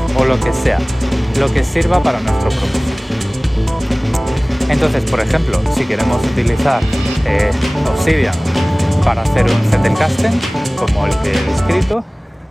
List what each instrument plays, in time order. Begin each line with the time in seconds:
Already playing: detuned saw bass A1
0.08 snare, shaker
0.18 snare, ride, shaker
0.31 tonewheel organ A2, snare
0.42 detuned saw bass C2, tonewheel organ E3, tine electric piano C4 E4 G4 A4, kick, ride, shaker
0.54 tonewheel organ C3, snare, shaker
0.65 kick, ride, shaker
0.78 snare
0.88 detuned saw bass B1, ride, shaker
1.01 snare, shaker
1.11 tonewheel organ A2, snare, ride, shaker
1.24 ride
1.35 snare, ride, shaker
1.47 shaker
1.57 tonewheel organ C3, kick, ride, shaker
1.81 tonewheel organ A2, kick, ride, shaker
1.94 tonewheel organ D3, kick, shaker
2.05 snare, ride, shaker
2.17 snare
2.27 detuned saw bass C2, tonewheel organ G2, tine electric piano C4 E4 G4 A4, kick, ride, shaker
2.40 shaker
2.50 tonewheel organ C3, open hi-hat, shaker
2.63 tonewheel organ G2, snare
2.74 detuned saw bass D2, snare, ride, shaker
2.87 snare, shaker
2.98 ride, shaker
3.10 tonewheel organ A2, snare
3.21 tonewheel organ G2, ride, shaker
3.33 tonewheel organ C3, shaker
3.44 detuned saw bass A1, kick, ride, shaker
3.57 tonewheel organ A2
3.67 tonewheel organ E3, kick, ride, shaker
3.80 snare, shaker
3.91 snare, ride, shaker
4.03 tonewheel organ A2, snare
4.14 detuned saw bass C2, tonewheel organ E3, tine electric piano C4 E4 G4 A4, kick, ride, shaker
4.26 tonewheel organ C3, snare, shaker
4.37 kick, ride, shaker
4.49 snare
4.60 detuned saw bass B1, snare, ride, shaker
4.73 snare, ride, shaker
4.78 snare, ride
4.83 tonewheel organ A2, snare, ride, shaker
4.97 ride
5.07 snare, ride, shaker
5.20 shaker
5.30 tonewheel organ C3, kick, ride, shaker
5.53 tonewheel organ A2, kick, ride, shaker
5.66 tonewheel organ D3, kick, shaker
5.77 snare, ride, shaker
5.89 snare
6.00 detuned saw bass C2, tonewheel organ G2, tine electric piano C4 E4 G4 A4, snare, ride, shaker
6.12 ride, shaker
6.23 tonewheel organ C3, snare, ride, reverse cymbal, shaker
6.36 tonewheel organ G2, snare
6.46 detuned saw bass D2, kick, ride, shaker
6.59 snare, ride, shaker
6.70 snare, shaker
6.82 tonewheel organ A2, kick, ride
6.93 detuned saw bass C2, tonewheel organ G2, snare, ride, shaker
7.05 tonewheel organ C3, snare, ride, shaker
7.15 detuned saw bass D2, kick, ride, shaker
7.29 tonewheel organ D3
7.39 tonewheel organ A3, kick, ride, shaker
7.52 snare, shaker
7.63 snare, clap, ride, shaker
7.75 tonewheel organ D3, snare
7.86 detuned saw bass F#2, tonewheel organ A3, tine electric piano A3 D4 F#4 A4, kick, ride, shaker
7.98 tonewheel organ F#3, snare, shaker
8.09 kick, ride, shaker
8.22 snare
8.32 detuned saw bass E2, ride, shaker
8.45 snare, shaker
8.55 tonewheel organ D3, snare, clap, ride, shaker
8.69 ride
8.79 snare, ride, shaker
8.92 shaker
9.02 tonewheel organ F#3, kick, ride, shaker
9.25 tonewheel organ D3, kick, ride, shaker
9.38 tonewheel organ F#3, kick, shaker
9.49 snare, clap, ride, shaker
9.61 snare
9.72 detuned saw bass F#2, tonewheel organ C3, tine electric piano A3 D4 F#4 A4, kick, ride, shaker
9.85 shaker
9.95 tonewheel organ F#3, open hi-hat, shaker
10.08 tonewheel organ C3, snare
10.18 detuned saw bass F#2, snare, ride, shaker
10.31 snare, shaker
10.42 clap, ride, shaker
10.54 tonewheel organ D3, snare
10.65 tonewheel organ C3, ride, shaker
10.77 tonewheel organ F#3, shaker
10.87 detuned saw bass D2, kick, ride, shaker
11.01 tonewheel organ D3
11.11 tonewheel organ A3, kick, ride, shaker
11.24 snare, shaker
11.34 snare, clap, ride, shaker
11.47 tonewheel organ D3, snare
11.57 detuned saw bass F#2, tonewheel organ A3, tine electric piano A3 D4 F#4 A4, kick, ride, shaker
11.71 tonewheel organ F#3, snare, shaker
11.81 kick, ride, shaker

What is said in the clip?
o lo que sea, lo que sirva para nuestro propósito. Entonces, por ejemplo, si queremos utilizar eh, Obsidian para hacer un casting como el que he descrito,